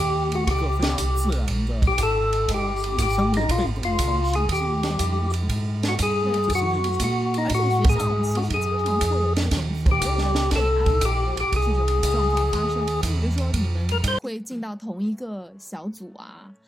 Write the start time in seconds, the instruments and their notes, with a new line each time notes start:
Already playing: tonewheel organ D#2 G4
0.32 tonewheel organ F#4, ride
0.47 tonewheel organ C#2 F#4 G4, kick, ride
0.82 snare, ride
0.97 tonewheel organ C2, kick, hi-hat pedal, ride
1.32 ride
1.47 tonewheel organ A#1, kick, ride
1.82 kick, ride
1.87 tonewheel organ G4
1.97 tonewheel organ G#1, kick, hi-hat pedal, ride
2.03 tonewheel organ A4
2.33 ride
2.48 tonewheel organ G1, kick, ride
2.54 tonewheel organ G4
2.84 ride
2.98 tonewheel organ G#1, kick, hi-hat pedal, ride
3.02 tonewheel organ G4
3.34 tonewheel organ D#4, ride
3.49 tonewheel organ A#1 F4, kick, ride
3.64 tonewheel organ G#1
3.81 tonewheel organ F1 F4, ride
3.99 tonewheel organ C#2, kick, hi-hat pedal, ride
4.33 tonewheel organ G#4, ride
4.49 tonewheel organ D#2 G4, kick, ride
4.83 snare, ride
4.99 tonewheel organ F2, kick, hi-hat pedal, ride
5.34 ride
5.49 tonewheel organ G#2, kick, ride
5.83 snare, ride
5.88 tonewheel organ F#4
5.99 tonewheel organ G2 G#4, kick, hi-hat pedal, ride
6.34 ride
6.50 tonewheel organ F#2, kick, ride
6.55 tonewheel organ F#4
6.84 ride
7.00 tonewheel organ A#2, kick, hi-hat pedal, ride
7.04 tonewheel organ F#4
7.34 ride
7.38 tonewheel organ D#4
7.50 tonewheel organ A2, kick, ride
7.55 tonewheel organ F#4
7.84 kick, ride
7.89 tonewheel organ G#4
7.99 tonewheel organ G#2, hi-hat pedal
8.35 tonewheel organ F#4, ride
8.50 tonewheel organ F#2 G#4, kick, ride
8.86 ride
9.01 tonewheel organ F2, kick, hi-hat pedal, ride
9.37 snare, ride
9.51 tonewheel organ D#2, kick, snare, ride
9.86 kick, ride
9.91 tonewheel organ G4
10.01 tonewheel organ C#2, kick, hi-hat pedal, ride
10.18 snare
10.35 snare, ride
10.51 tonewheel organ C2, kick, snare, ride
10.56 tonewheel organ A4
10.86 kick, ride
11.01 tonewheel organ A#1, kick, hi-hat pedal, ride
11.05 tonewheel organ G4
11.36 tonewheel organ A#1 G4, ride
11.52 tonewheel organ C2 G#4, kick, ride
11.88 ride
12.03 tonewheel organ C#2, kick, hi-hat pedal, ride
12.37 ride
12.53 tonewheel organ D#2, kick, ride
12.87 ride
13.03 tonewheel organ E2, kick, hi-hat pedal, ride
13.38 ride
13.53 tonewheel organ F2, kick, ride
13.89 tonewheel organ A#4, ride
14.03 tonewheel organ G2, kick, hi-hat pedal, ride
14.08 tonewheel organ C5